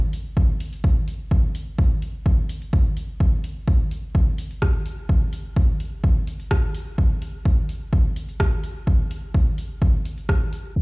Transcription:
0.13 open hi-hat
0.37 kick
0.60 open hi-hat
0.73 open hi-hat
0.84 kick
1.08 open hi-hat
1.31 kick
1.55 open hi-hat
1.79 kick
2.02 open hi-hat
2.26 kick
2.49 open hi-hat
2.62 open hi-hat
2.73 kick
2.97 open hi-hat
3.20 kick
3.44 open hi-hat
3.68 kick
3.91 open hi-hat
4.15 kick
4.38 open hi-hat
4.51 open hi-hat
4.62 kick, cross-stick
4.86 open hi-hat
5.09 kick
5.33 open hi-hat
5.56 kick
5.80 open hi-hat
6.04 kick
6.27 open hi-hat
6.40 open hi-hat
6.51 kick, cross-stick
6.75 open hi-hat
6.98 kick
7.22 open hi-hat
7.45 kick
7.69 open hi-hat
7.93 kick
8.16 open hi-hat
8.29 open hi-hat
8.40 kick, cross-stick
8.64 open hi-hat
8.87 kick
9.11 open hi-hat
9.34 kick
9.58 open hi-hat
9.82 kick
10.05 open hi-hat
10.18 open hi-hat
10.29 kick, cross-stick
10.53 open hi-hat
10.76 kick

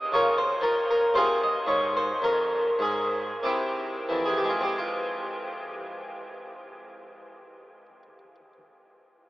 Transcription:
Already playing: D#5
0.12 C#3 F4 A#4 C#5
0.38 C5
0.61 F3 A#4
0.91 A#4
1.14 C3 F4 G#4 C5
1.44 D#5
1.67 G#2 C#5
1.97 C5
2.22 F2 A#4
2.79 G#2 G#4
3.43 C3 C4 E4 G4
4.09 F2 E3
4.25 C3 G#4
4.37 G4
4.44 G#3
4.49 F4
4.61 C4 G4
4.78 F4

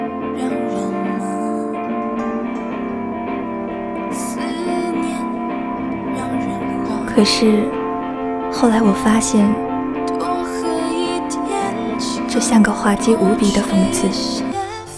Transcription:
0.07 A3 C4 F4
0.20 D3 A3 C4 F4
0.34 A3 C4 F4
0.49 A#2 A3 D4 F4
0.90 A3 D4 F4
1.04 A#2 A3 D4 F4
1.18 A3 D4 F4
1.73 A3 D4 F4
1.87 A#2 A3 D4 F4
2.15 A#2 A3 D4 F4
2.42 C3 G3 A#3 E4
2.57 G3 A#3 E4
2.70 C3 G3 A#3 E4
3.12 G3 A#3 E4
3.26 C3 G3 A#3 E4
3.40 G3 A#3 E4
3.68 G3 A#3 E4
3.95 G3 A#3 E4
4.09 C3 G3 A#3 E4
4.37 C3 G3 A#3 E4
4.51 G3 A#3 E4
4.65 C3 G3 A#3 E4
4.78 G3 A#3 E4
4.93 C3 G3 A#3 E4
5.35 G3 A#3 E4
5.49 C3 G3 A#3 E4
5.76 C3 G3 A#3 E4
5.90 G3 A#3 E4
6.05 C3 G3 A#3 E4
6.18 G3 A#3 E4
6.32 C3 G3 A#3 E4
6.46 G3 A#3 E4
6.60 C3 G3 A#3 E4
6.87 C3 G3 A#3 E4
7.01 G3 A#3 E4
7.15 D3 C4 F4 A4
7.42 D3 C4 F4 A4
7.71 D3 C4 F4 A4
7.99 D3 C4 F4 A4
8.13 C4 F4 A4
8.40 C4 F4 A4
8.55 D3 C4 F4 A4
8.68 C4 F4 A4
8.82 D3 C4 F4 A4
9.24 C4 F4 A4
9.38 D3 C4 F4 A4
9.65 D3 C4 F4 A4
9.94 D3 C4 F4 A4
10.21 D3 C4 F4 A4
10.35 C4 F4 A4
10.62 C4 F4 A4
10.76 D3 C4 F4 A4
10.90 C4 F4 A4
11.05 D3 C4 F4 A4
11.45 C4 F4 A4
11.59 C3 G3 A#3 E4
11.87 C3 G3 A#3 E4
12.15 C3 G3 A#3 E4
12.43 C3 G3 A#3 E4
12.57 G3 A#3 E4
12.84 G3 A#3 E4
12.98 C3 G3 A#3 E4
13.13 G3 A#3 E4
13.26 C3 G3 A#3 E4
13.67 G3 A#3 E4
13.81 C3 G3 A#3 E4
14.09 C3 G3 A#3 E4
14.37 C3 G3 A#3 E4

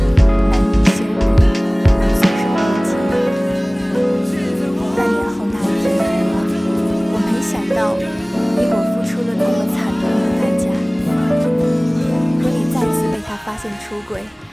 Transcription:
Already playing: G1 D#3 E3 G#3 B3 C#4 F#4 G#4 B4 C#5
0.04 C#4 G#4
0.17 F#1 F#3 A3 C#4, kick, closed hi-hat
0.21 E4 G4
0.29 G#4
0.53 closed hi-hat
0.73 G#1, closed hi-hat
0.85 finger snap, snare, closed hi-hat
1.16 F#3 A3 C#4
1.21 F#1 E4 G4, closed hi-hat
1.29 G#4
1.38 kick, closed hi-hat
1.55 closed hi-hat
1.84 E1 F#3 A3 C#4, kick, closed hi-hat
1.88 E4 G#4
2.09 closed hi-hat
2.22 B3 G#4, finger snap, snare, closed hi-hat
2.53 F#3 G#3 A3 C#4 E4
2.57 E4 G#4, open hi-hat
2.75 E3 C#4, closed hi-hat
2.88 F#3 G#3 B3
2.92 C#4 G#4
3.12 B4
3.27 C#5
3.91 F#3 G#3 B3 B4
3.96 C#4 F#4
4.04 G#4
4.28 G#4 C#5
4.45 F#4 B4
4.80 C#4 F#4
4.94 G3 A#3 D4 A#4
4.98 F4 A#4
5.61 F#3 A3 C#4
5.65 E4 G#4
5.85 C#5
5.99 E5
6.15 F#3 A3 C#4
6.19 E4 G#4
6.65 F#3 A3 C#4
6.69 E4 G4
6.77 G#4
7.70 C#5
8.33 F#3 A3 B3
8.37 D4 A4
8.57 D5
8.72 E5
9.34 F#3 A3 B3
9.38 D4 A4 D5
10.02 F#3 A3 B3
10.07 D4 A4
10.43 C#5
11.06 E3 A3 B3
11.10 D4 A4
11.30 D5
11.44 B4
11.58 E3 A3 B3
11.63 D4 A4
12.09 E3 A3 B3
12.13 D4 E4
12.81 A4
13.12 F#3

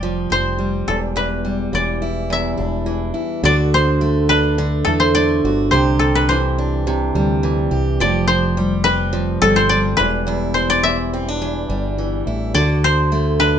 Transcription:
Already playing: F1 G3 G4 D5
0.03 F3
0.30 F1 C4 C5
0.58 G3
0.88 E1 E2 A4
1.16 E2 B4
1.45 G3
1.72 E1 E3 D5
2.02 E4
2.30 E2 E5
2.57 E1 D4
2.86 E3
3.14 E4
3.43 D2 D3 F#4 D5
3.74 C5
4.01 A3
4.29 D4 B4
4.58 D3
4.85 E2 A3 A4
5.00 C5
5.15 A3 D5
5.44 G1 F#4
5.71 C2 C3 G4 C5
5.99 A4
6.15 B4
6.29 E3 C5
6.58 D4
6.87 C3
7.15 D2 G3
7.43 E3
7.71 C2 G4
8.00 F1 F3 G4 D5
8.27 C5
8.57 G3
8.84 C4 B4
9.13 F3
9.42 G1 G3 A4
9.56 C5
9.69 G3 D5
9.97 E1 E2 B4
10.27 E2 E4
10.54 C5
10.70 D5
10.83 E3 E5
11.13 C4
11.28 D4
11.42 E2
11.69 G1 G3
11.98 E3
12.27 A1 E4
12.54 D2 D3 F#4 D5
12.84 C5
13.12 A3
13.40 D4 B4

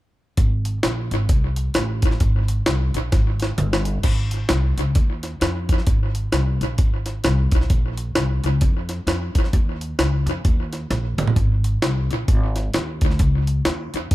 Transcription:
0.37 G#1, kick, closed hi-hat
0.65 closed hi-hat
0.83 A#1, snare, closed hi-hat
1.11 G#1, closed hi-hat
1.29 C2, kick, closed hi-hat
1.56 closed hi-hat
1.74 A1, snare, closed hi-hat
2.02 kick, closed hi-hat
2.11 snare
2.20 G#1, kick, closed hi-hat
2.48 closed hi-hat
2.66 C2, snare, closed hi-hat
2.94 A#1, closed hi-hat
3.12 G#1, kick, snare, closed hi-hat
3.40 snare, closed hi-hat
3.58 G1, closed hi-hat, mid tom
3.73 snare
3.85 closed hi-hat
4.03 G#1, kick, closed hi-hat, crash
4.31 closed hi-hat
4.49 C2, snare, closed hi-hat
4.77 C#2, closed hi-hat
4.95 D#2, kick, closed hi-hat
5.23 snare, closed hi-hat
5.41 F2, snare, closed hi-hat
5.69 kick, closed hi-hat
5.78 snare
5.87 G#1, kick, closed hi-hat
6.15 closed hi-hat
6.32 C2, snare, closed hi-hat
6.61 A#1, closed hi-hat
6.78 G#1, kick, closed hi-hat
7.06 snare, closed hi-hat
7.24 C2, snare, closed hi-hat
7.51 B1, kick, closed hi-hat
7.61 snare
7.70 A#1, kick, closed hi-hat
7.97 closed hi-hat
8.15 C2, snare, closed hi-hat
8.44 C#2, closed hi-hat
8.61 F2, kick, closed hi-hat
8.89 snare, closed hi-hat
9.07 F2, snare, closed hi-hat
9.35 E2, kick, closed hi-hat
9.44 snare
9.53 D#2, kick, closed hi-hat
9.81 closed hi-hat
9.99 C#2, snare, closed hi-hat
10.26 F2, closed hi-hat
10.45 D#2, kick, closed hi-hat
10.73 snare, closed hi-hat
10.90 A#1, snare, closed hi-hat
11.18 A1, closed hi-hat, mid tom
11.28 floor tom
11.36 G#1, kick, closed hi-hat
11.64 closed hi-hat
11.82 C2, snare, closed hi-hat
12.11 A#1, closed hi-hat
12.28 G#1, kick, closed hi-hat
12.56 snare, closed hi-hat
12.74 D#2, snare, closed hi-hat
13.01 D2, kick, closed hi-hat
13.11 snare
13.19 C#2, kick, closed hi-hat
13.47 closed hi-hat
13.65 D#2, snare, closed hi-hat
13.94 E2, closed hi-hat
14.11 D2, kick, closed hi-hat

